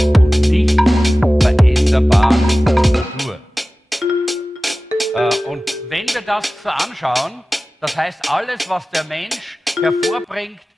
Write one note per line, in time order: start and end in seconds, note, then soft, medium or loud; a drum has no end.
0.00 0.13 D2 loud
0.00 0.12 G4 medium
0.15 1.21 D2 medium
0.15 kick loud
0.32 closed hi-hat medium
0.43 closed hi-hat medium
0.68 closed hi-hat medium
0.78 low woodblock medium
0.86 snare loud
0.97 low woodblock soft
1.05 closed hi-hat medium
1.22 1.57 D2 loud
1.41 kick medium
1.41 closed hi-hat medium
1.59 2.65 D2 loud
1.59 kick loud
1.76 closed hi-hat medium
1.86 closed hi-hat soft
2.12 kick loud
2.12 closed hi-hat medium
2.23 low woodblock medium
2.30 snare loud
2.44 low woodblock soft
2.48 closed hi-hat medium
2.48 low woodblock soft
2.66 3.01 D2 loud
2.66 cross-stick medium
2.77 cross-stick medium
2.77 low woodblock medium
2.84 kick medium
2.84 closed hi-hat medium
2.94 cross-stick medium
3.19 closed hi-hat medium
3.57 closed hi-hat medium
3.92 closed hi-hat medium
4.02 4.07 F4 medium
4.10 4.16 F4 medium
4.28 closed hi-hat medium
4.64 closed hi-hat medium
4.67 closed hi-hat medium
4.70 closed hi-hat medium
4.91 5.13 A4 medium
5.00 closed hi-hat medium
5.18 5.68 G4 medium
5.31 closed hi-hat medium
5.67 closed hi-hat medium
6.08 closed hi-hat medium
6.44 closed hi-hat medium
6.79 closed hi-hat medium
7.16 closed hi-hat medium
7.52 closed hi-hat medium
7.87 closed hi-hat medium
8.24 closed hi-hat medium
8.60 closed hi-hat medium
8.95 closed hi-hat medium
9.31 closed hi-hat medium
9.67 closed hi-hat medium
9.77 9.82 F4 medium
9.85 9.91 F4 medium
10.03 10.24 A4 medium
10.03 closed hi-hat medium